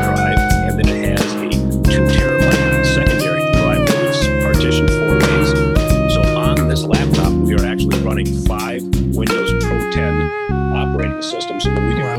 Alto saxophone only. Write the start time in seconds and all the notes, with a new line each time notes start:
Already playing: F#5
0.18 F#5
1.88 C5
3.21 D#5
3.74 C#5
4.22 C5
4.55 A#4
5.76 D#5
9.30 A#4
9.64 G#4
10.51 F#4
10.98 D#4
11.31 F4
11.65 G#4